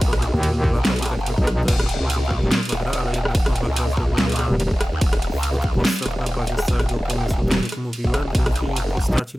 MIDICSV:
0, 0, Header, 1, 4, 480
1, 0, Start_track
1, 0, Tempo, 416667
1, 16, Time_signature, 4, 2, 24, 8
1, 10593, End_track
2, 0, Start_track
2, 0, Title_t, "Wobble bass"
2, 0, Program_c, 0, 39
2, 16, Note_on_c, 0, 35, 99
2, 367, Note_off_c, 0, 35, 0
2, 867, Note_on_c, 0, 35, 94
2, 1326, Note_off_c, 0, 35, 0
2, 1347, Note_on_c, 0, 30, 98
2, 1566, Note_off_c, 0, 30, 0
2, 1937, Note_on_c, 0, 27, 96
2, 2287, Note_off_c, 0, 27, 0
2, 2307, Note_on_c, 0, 37, 97
2, 2767, Note_off_c, 0, 37, 0
2, 3136, Note_on_c, 0, 27, 101
2, 3839, Note_off_c, 0, 27, 0
2, 3856, Note_on_c, 0, 27, 101
2, 4206, Note_off_c, 0, 27, 0
2, 4227, Note_on_c, 0, 37, 96
2, 5166, Note_off_c, 0, 37, 0
2, 5427, Note_on_c, 0, 27, 99
2, 5646, Note_off_c, 0, 27, 0
2, 5667, Note_on_c, 0, 39, 98
2, 5759, Note_off_c, 0, 39, 0
2, 5776, Note_on_c, 0, 27, 99
2, 6126, Note_off_c, 0, 27, 0
2, 6147, Note_on_c, 0, 37, 99
2, 6606, Note_off_c, 0, 37, 0
2, 6976, Note_on_c, 0, 27, 102
2, 7679, Note_off_c, 0, 27, 0
2, 7696, Note_on_c, 0, 27, 98
2, 8046, Note_off_c, 0, 27, 0
2, 8067, Note_on_c, 0, 27, 97
2, 8526, Note_off_c, 0, 27, 0
2, 9267, Note_on_c, 0, 27, 97
2, 9599, Note_off_c, 0, 27, 0
2, 9616, Note_on_c, 0, 35, 99
2, 9966, Note_off_c, 0, 35, 0
2, 9987, Note_on_c, 0, 30, 97
2, 10446, Note_off_c, 0, 30, 0
2, 10593, End_track
3, 0, Start_track
3, 0, Title_t, "Wobble bass"
3, 0, Program_c, 1, 39
3, 387, Note_on_c, 1, 39, 96
3, 846, Note_off_c, 1, 39, 0
3, 1587, Note_on_c, 1, 35, 97
3, 1919, Note_off_c, 1, 35, 0
3, 2787, Note_on_c, 1, 27, 100
3, 2879, Note_off_c, 1, 27, 0
3, 5187, Note_on_c, 1, 27, 99
3, 5406, Note_off_c, 1, 27, 0
3, 6627, Note_on_c, 1, 27, 99
3, 6719, Note_off_c, 1, 27, 0
3, 8547, Note_on_c, 1, 27, 103
3, 8766, Note_off_c, 1, 27, 0
3, 10467, Note_on_c, 1, 35, 103
3, 10559, Note_off_c, 1, 35, 0
3, 10593, End_track
4, 0, Start_track
4, 0, Title_t, "Drums"
4, 16, Note_on_c, 9, 36, 117
4, 17, Note_on_c, 9, 42, 83
4, 17, Note_on_c, 9, 51, 70
4, 132, Note_off_c, 9, 36, 0
4, 132, Note_off_c, 9, 42, 0
4, 132, Note_off_c, 9, 51, 0
4, 148, Note_on_c, 9, 37, 86
4, 148, Note_on_c, 9, 42, 38
4, 256, Note_off_c, 9, 42, 0
4, 256, Note_on_c, 9, 42, 56
4, 263, Note_off_c, 9, 37, 0
4, 372, Note_off_c, 9, 42, 0
4, 497, Note_on_c, 9, 42, 85
4, 497, Note_on_c, 9, 51, 49
4, 612, Note_off_c, 9, 42, 0
4, 612, Note_off_c, 9, 51, 0
4, 736, Note_on_c, 9, 36, 63
4, 852, Note_off_c, 9, 36, 0
4, 976, Note_on_c, 9, 38, 119
4, 976, Note_on_c, 9, 42, 80
4, 976, Note_on_c, 9, 51, 70
4, 1092, Note_off_c, 9, 38, 0
4, 1092, Note_off_c, 9, 42, 0
4, 1092, Note_off_c, 9, 51, 0
4, 1108, Note_on_c, 9, 42, 51
4, 1137, Note_off_c, 9, 42, 0
4, 1137, Note_on_c, 9, 42, 67
4, 1180, Note_off_c, 9, 42, 0
4, 1180, Note_on_c, 9, 42, 82
4, 1216, Note_off_c, 9, 42, 0
4, 1216, Note_on_c, 9, 37, 54
4, 1216, Note_on_c, 9, 42, 56
4, 1332, Note_off_c, 9, 37, 0
4, 1332, Note_off_c, 9, 42, 0
4, 1457, Note_on_c, 9, 42, 83
4, 1457, Note_on_c, 9, 51, 49
4, 1572, Note_off_c, 9, 42, 0
4, 1572, Note_off_c, 9, 51, 0
4, 1587, Note_on_c, 9, 36, 59
4, 1697, Note_on_c, 9, 37, 83
4, 1697, Note_on_c, 9, 42, 54
4, 1703, Note_off_c, 9, 36, 0
4, 1812, Note_off_c, 9, 37, 0
4, 1812, Note_off_c, 9, 42, 0
4, 1937, Note_on_c, 9, 36, 121
4, 1937, Note_on_c, 9, 42, 84
4, 1937, Note_on_c, 9, 49, 78
4, 1937, Note_on_c, 9, 51, 69
4, 2052, Note_off_c, 9, 36, 0
4, 2052, Note_off_c, 9, 42, 0
4, 2052, Note_off_c, 9, 49, 0
4, 2052, Note_off_c, 9, 51, 0
4, 2068, Note_on_c, 9, 37, 83
4, 2068, Note_on_c, 9, 42, 40
4, 2177, Note_off_c, 9, 42, 0
4, 2177, Note_on_c, 9, 42, 56
4, 2183, Note_off_c, 9, 37, 0
4, 2292, Note_off_c, 9, 42, 0
4, 2417, Note_on_c, 9, 42, 84
4, 2417, Note_on_c, 9, 51, 50
4, 2532, Note_off_c, 9, 42, 0
4, 2532, Note_off_c, 9, 51, 0
4, 2656, Note_on_c, 9, 36, 64
4, 2772, Note_off_c, 9, 36, 0
4, 2897, Note_on_c, 9, 38, 121
4, 2897, Note_on_c, 9, 42, 84
4, 2897, Note_on_c, 9, 51, 68
4, 3012, Note_off_c, 9, 38, 0
4, 3012, Note_off_c, 9, 42, 0
4, 3012, Note_off_c, 9, 51, 0
4, 3028, Note_on_c, 9, 42, 54
4, 3057, Note_off_c, 9, 42, 0
4, 3057, Note_on_c, 9, 42, 69
4, 3100, Note_off_c, 9, 42, 0
4, 3100, Note_on_c, 9, 42, 86
4, 3137, Note_off_c, 9, 42, 0
4, 3137, Note_on_c, 9, 37, 53
4, 3137, Note_on_c, 9, 42, 57
4, 3252, Note_off_c, 9, 37, 0
4, 3252, Note_off_c, 9, 42, 0
4, 3377, Note_on_c, 9, 42, 81
4, 3377, Note_on_c, 9, 51, 48
4, 3492, Note_off_c, 9, 42, 0
4, 3492, Note_off_c, 9, 51, 0
4, 3616, Note_on_c, 9, 42, 58
4, 3732, Note_off_c, 9, 42, 0
4, 3747, Note_on_c, 9, 37, 83
4, 3856, Note_on_c, 9, 36, 127
4, 3856, Note_on_c, 9, 42, 84
4, 3856, Note_on_c, 9, 51, 66
4, 3863, Note_off_c, 9, 37, 0
4, 3972, Note_off_c, 9, 36, 0
4, 3972, Note_off_c, 9, 42, 0
4, 3972, Note_off_c, 9, 51, 0
4, 3987, Note_on_c, 9, 37, 79
4, 3987, Note_on_c, 9, 42, 39
4, 4096, Note_off_c, 9, 42, 0
4, 4096, Note_on_c, 9, 42, 56
4, 4102, Note_off_c, 9, 37, 0
4, 4211, Note_off_c, 9, 42, 0
4, 4336, Note_on_c, 9, 42, 86
4, 4336, Note_on_c, 9, 51, 48
4, 4452, Note_off_c, 9, 42, 0
4, 4452, Note_off_c, 9, 51, 0
4, 4576, Note_on_c, 9, 36, 67
4, 4692, Note_off_c, 9, 36, 0
4, 4816, Note_on_c, 9, 38, 125
4, 4816, Note_on_c, 9, 42, 86
4, 4816, Note_on_c, 9, 51, 68
4, 4931, Note_off_c, 9, 38, 0
4, 4931, Note_off_c, 9, 42, 0
4, 4931, Note_off_c, 9, 51, 0
4, 4947, Note_on_c, 9, 42, 54
4, 4976, Note_off_c, 9, 42, 0
4, 4976, Note_on_c, 9, 42, 69
4, 5020, Note_off_c, 9, 42, 0
4, 5020, Note_on_c, 9, 42, 86
4, 5056, Note_off_c, 9, 42, 0
4, 5056, Note_on_c, 9, 37, 52
4, 5056, Note_on_c, 9, 42, 57
4, 5171, Note_off_c, 9, 37, 0
4, 5171, Note_off_c, 9, 42, 0
4, 5296, Note_on_c, 9, 42, 83
4, 5296, Note_on_c, 9, 51, 46
4, 5411, Note_off_c, 9, 42, 0
4, 5411, Note_off_c, 9, 51, 0
4, 5427, Note_on_c, 9, 36, 62
4, 5536, Note_on_c, 9, 37, 79
4, 5536, Note_on_c, 9, 42, 56
4, 5543, Note_off_c, 9, 36, 0
4, 5651, Note_off_c, 9, 37, 0
4, 5651, Note_off_c, 9, 42, 0
4, 5776, Note_on_c, 9, 36, 127
4, 5776, Note_on_c, 9, 42, 83
4, 5776, Note_on_c, 9, 51, 64
4, 5891, Note_off_c, 9, 42, 0
4, 5891, Note_off_c, 9, 51, 0
4, 5892, Note_off_c, 9, 36, 0
4, 5907, Note_on_c, 9, 37, 77
4, 5907, Note_on_c, 9, 42, 39
4, 6016, Note_off_c, 9, 42, 0
4, 6016, Note_on_c, 9, 42, 56
4, 6022, Note_off_c, 9, 37, 0
4, 6131, Note_off_c, 9, 42, 0
4, 6256, Note_on_c, 9, 42, 86
4, 6256, Note_on_c, 9, 51, 48
4, 6371, Note_off_c, 9, 42, 0
4, 6371, Note_off_c, 9, 51, 0
4, 6496, Note_on_c, 9, 36, 68
4, 6612, Note_off_c, 9, 36, 0
4, 6736, Note_on_c, 9, 38, 127
4, 6736, Note_on_c, 9, 42, 81
4, 6736, Note_on_c, 9, 51, 65
4, 6851, Note_off_c, 9, 38, 0
4, 6851, Note_off_c, 9, 42, 0
4, 6851, Note_off_c, 9, 51, 0
4, 6867, Note_on_c, 9, 42, 54
4, 6896, Note_off_c, 9, 42, 0
4, 6896, Note_on_c, 9, 42, 69
4, 6940, Note_off_c, 9, 42, 0
4, 6940, Note_on_c, 9, 42, 86
4, 6976, Note_off_c, 9, 42, 0
4, 6976, Note_on_c, 9, 37, 52
4, 6976, Note_on_c, 9, 42, 55
4, 7091, Note_off_c, 9, 37, 0
4, 7091, Note_off_c, 9, 42, 0
4, 7216, Note_on_c, 9, 42, 82
4, 7216, Note_on_c, 9, 51, 45
4, 7331, Note_off_c, 9, 42, 0
4, 7331, Note_off_c, 9, 51, 0
4, 7456, Note_on_c, 9, 42, 57
4, 7571, Note_off_c, 9, 42, 0
4, 7587, Note_on_c, 9, 37, 80
4, 7696, Note_on_c, 9, 36, 127
4, 7696, Note_on_c, 9, 42, 81
4, 7696, Note_on_c, 9, 51, 63
4, 7702, Note_off_c, 9, 37, 0
4, 7811, Note_off_c, 9, 42, 0
4, 7811, Note_off_c, 9, 51, 0
4, 7812, Note_off_c, 9, 36, 0
4, 7827, Note_on_c, 9, 37, 80
4, 7827, Note_on_c, 9, 42, 37
4, 7936, Note_off_c, 9, 42, 0
4, 7936, Note_on_c, 9, 42, 53
4, 7943, Note_off_c, 9, 37, 0
4, 8051, Note_off_c, 9, 42, 0
4, 8176, Note_on_c, 9, 42, 82
4, 8176, Note_on_c, 9, 51, 46
4, 8291, Note_off_c, 9, 42, 0
4, 8291, Note_off_c, 9, 51, 0
4, 8416, Note_on_c, 9, 36, 66
4, 8532, Note_off_c, 9, 36, 0
4, 8656, Note_on_c, 9, 38, 127
4, 8656, Note_on_c, 9, 42, 81
4, 8656, Note_on_c, 9, 51, 62
4, 8771, Note_off_c, 9, 38, 0
4, 8771, Note_off_c, 9, 42, 0
4, 8771, Note_off_c, 9, 51, 0
4, 8787, Note_on_c, 9, 42, 50
4, 8816, Note_off_c, 9, 42, 0
4, 8816, Note_on_c, 9, 42, 67
4, 8860, Note_off_c, 9, 42, 0
4, 8860, Note_on_c, 9, 42, 82
4, 8896, Note_off_c, 9, 42, 0
4, 8896, Note_on_c, 9, 37, 52
4, 8896, Note_on_c, 9, 42, 54
4, 9011, Note_off_c, 9, 37, 0
4, 9011, Note_off_c, 9, 42, 0
4, 9136, Note_on_c, 9, 42, 78
4, 9136, Note_on_c, 9, 51, 43
4, 9251, Note_off_c, 9, 42, 0
4, 9251, Note_off_c, 9, 51, 0
4, 9267, Note_on_c, 9, 36, 63
4, 9376, Note_on_c, 9, 37, 81
4, 9376, Note_on_c, 9, 42, 54
4, 9383, Note_off_c, 9, 36, 0
4, 9491, Note_off_c, 9, 37, 0
4, 9491, Note_off_c, 9, 42, 0
4, 9616, Note_on_c, 9, 36, 121
4, 9616, Note_on_c, 9, 42, 77
4, 9616, Note_on_c, 9, 51, 63
4, 9731, Note_off_c, 9, 36, 0
4, 9732, Note_off_c, 9, 42, 0
4, 9732, Note_off_c, 9, 51, 0
4, 9747, Note_on_c, 9, 37, 82
4, 9747, Note_on_c, 9, 42, 36
4, 9857, Note_off_c, 9, 42, 0
4, 9857, Note_on_c, 9, 42, 52
4, 9862, Note_off_c, 9, 37, 0
4, 9972, Note_off_c, 9, 42, 0
4, 10096, Note_on_c, 9, 42, 77
4, 10096, Note_on_c, 9, 51, 46
4, 10212, Note_off_c, 9, 42, 0
4, 10212, Note_off_c, 9, 51, 0
4, 10336, Note_on_c, 9, 36, 64
4, 10452, Note_off_c, 9, 36, 0
4, 10593, End_track
0, 0, End_of_file